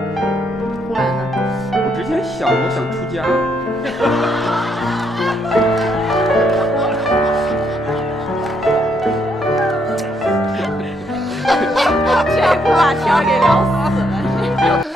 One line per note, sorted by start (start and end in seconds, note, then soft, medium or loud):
0.00 0.94 G2 medium
0.00 0.95 D#3 soft
0.00 0.99 G4 medium
0.00 0.19 A4 soft
0.00 1.00 D#5 medium
0.00 0.22 F5 medium
0.16 0.73 G5 medium
0.21 0.96 G3 soft
0.21 0.75 A#4 medium
0.60 0.97 A#3 medium
0.95 2.47 C3 medium
0.95 1.34 C5 medium
0.95 1.36 A5 medium
1.33 2.48 G3 soft
1.33 1.74 G5 medium
1.37 1.73 B4 soft
1.73 2.49 A3 medium
1.73 2.48 A4 medium
1.73 2.53 F#5 medium
2.12 2.49 E4 medium
2.46 4.00 C3 medium
2.46 3.28 F5 medium
2.51 3.24 A4 medium
2.89 3.65 A3 soft
3.23 3.79 C5 medium
3.28 4.03 C4 soft
3.28 3.82 F4 medium
3.66 4.03 A3 medium
4.00 5.52 D4 medium
4.00 5.59 A#4 medium
4.05 4.80 A#2 medium
4.43 5.17 F3 soft
4.81 5.55 A#2 medium
5.18 5.56 F3 medium
5.51 6.09 A4 medium
5.51 6.13 E5 medium
5.57 7.06 A2 medium
5.94 7.06 E3 soft
6.10 6.32 F#4 medium
6.10 6.30 D5 medium
6.30 6.85 C#5 medium
6.34 7.08 A3 medium
6.34 6.87 E4 medium
6.73 7.10 C#4 medium
7.06 8.69 D5 medium
7.11 10.24 D2 medium
7.11 8.63 F#4 medium
7.50 9.03 A2 soft
7.88 8.66 D3 soft
8.28 9.84 F#3 medium
8.63 9.03 A4 medium
8.63 9.06 E5 medium
8.67 9.47 D3 soft
9.02 9.43 A4 soft
9.02 9.46 F#5 medium
9.06 10.24 A2 soft
9.42 10.03 F#4 medium
9.42 10.01 D5 medium
9.48 10.26 D3 soft
9.88 10.27 A3 soft
10.21 11.50 E5 medium
10.26 11.85 G2 medium
10.26 11.45 G4 medium
10.67 11.85 D3 soft
11.08 11.86 B3 soft
11.45 11.86 B4 medium
11.45 11.84 G5 medium
11.51 11.89 D4 soft
11.86 13.42 D#2 medium
11.86 12.26 G4 medium
11.86 12.28 D5 medium
12.26 13.42 A#2 soft
12.26 12.65 G4 medium
12.26 12.64 D#5 medium
12.65 13.44 D#3 soft
12.65 13.23 A#4 medium
12.65 13.21 G5 medium
13.07 13.45 G3 soft
13.24 13.45 D5 medium
13.24 13.45 A#5 medium
13.42 14.57 E5 medium
13.42 14.63 C6 medium
13.47 14.83 C2 medium
13.86 14.83 G2 soft
14.24 14.83 C3 medium
14.58 14.83 E3 medium
14.58 14.83 B4 medium
14.58 14.83 G5 medium